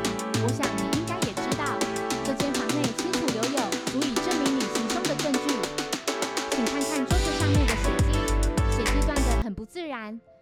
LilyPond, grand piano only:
\new Staff \with { instrumentName = "Grand piano" } { \time 4/4 \key g \lydian \tempo 4 = 102 <a cis' e' g'>8. r16 <a cis' e' a'>4 r16 <a cis' e' fis'>16 <a cis' e' g'>8 <a cis' e' g'>8. r16 | <b d' e' g'>4. r4. <b d' e' g'>8 <b d' fis' a'>8~ | <b d' fis' a'>8. r16 <b d' fis' a'>4 r16 <cis' e' g' a'>16 <cis' e' g' a'>8 <cis' e' g' a'>8. r16 | <b d' e' g' b'>4 r16 <b d' e' g' cis''>4 r16 <b d' e' g' cis''>8. r16 <a cis' e' g' a'>8 | }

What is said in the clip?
我想你应该也知道，这间房内清楚留有足以证明你行凶的证据。请看看桌子上面的血迹，血迹断得很不自然，